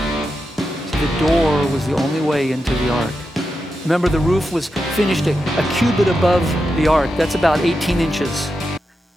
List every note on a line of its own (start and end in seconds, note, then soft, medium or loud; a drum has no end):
0.00 0.21 D2 loud
0.00 0.22 D3 loud
0.00 0.23 A3 loud
0.00 0.23 D4 loud
0.06 snare soft
0.23 muted distorted electric guitar stroke medium
0.23 muted overdriven electric guitar stroke medium
0.23 muted picked electric bass stroke soft
0.23 open hi-hat medium
0.58 snare loud
0.58 open hi-hat medium
0.93 1.26 A#1 loud
0.93 1.27 A#2 medium
0.93 1.28 F3 loud
0.93 1.28 A#3 loud
0.93 kick loud
0.93 open hi-hat medium
1.27 1.61 G1 medium
1.27 1.62 G2 loud
1.27 1.62 D3 loud
1.27 1.62 G3 loud
1.27 kick loud
1.27 open hi-hat medium
1.63 1.96 G1 medium
1.63 1.91 G2 medium
1.63 1.91 D3 medium
1.63 open hi-hat medium
1.98 snare loud
1.98 open hi-hat medium
2.32 muted overdriven electric guitar stroke medium
2.32 muted distorted electric guitar stroke medium
2.32 muted picked electric bass stroke soft
2.32 open hi-hat medium
2.67 3.00 D2 loud
2.67 3.02 D3 loud
2.67 3.02 A3 loud
2.67 3.03 D4 loud
2.67 kick loud
2.67 open hi-hat medium
3.01 open hi-hat medium
3.36 snare loud
3.36 open hi-hat medium
3.72 open hi-hat medium
4.06 4.40 G1 medium
4.06 4.35 G2 medium
4.06 4.35 D3 medium
4.06 kick medium
4.06 open hi-hat medium
4.41 open hi-hat medium
4.76 5.09 C2 loud
4.76 5.10 C3 medium
4.76 5.11 G3 medium
4.76 5.11 C4 loud
4.76 snare loud
4.76 open hi-hat medium
5.11 5.44 G1 medium
5.11 5.40 G2 medium
5.11 5.40 D3 medium
5.11 open hi-hat medium
5.45 6.86 F1 medium
5.45 6.84 F2 loud
5.45 6.85 C3 loud
5.45 6.85 F3 loud
5.45 snare medium
5.63 snare medium
5.81 high tom medium
5.97 high tom medium
6.15 mid tom medium
6.33 mid tom medium
6.51 floor tom loud
6.68 floor tom medium
6.84 7.17 G1 medium
6.84 8.58 G2 medium
6.84 8.62 G2 medium
6.84 8.59 D3 medium
6.84 8.60 G3 medium
6.84 kick loud
6.84 closed hi-hat medium
7.20 7.53 G1 medium
7.20 8.78 D4 medium
7.20 closed hi-hat medium
7.55 7.88 G1 medium
7.55 8.61 B3 medium
7.55 snare loud
7.55 closed hi-hat medium
7.90 8.22 G2 medium
7.90 8.78 D3 medium
7.90 kick medium
7.90 closed hi-hat medium
8.25 8.57 G1 medium
8.25 8.78 G3 medium
8.25 closed hi-hat medium
8.60 8.78 G1 medium
8.60 8.78 G2 medium
8.60 8.78 D3 medium
8.60 8.78 G3 medium
8.60 8.78 B3 medium
8.60 closed hi-hat medium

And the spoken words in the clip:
See, the door was the only way into the ark. Remember, the roof was finished a, a cubit above the ark. That's about 18 inches.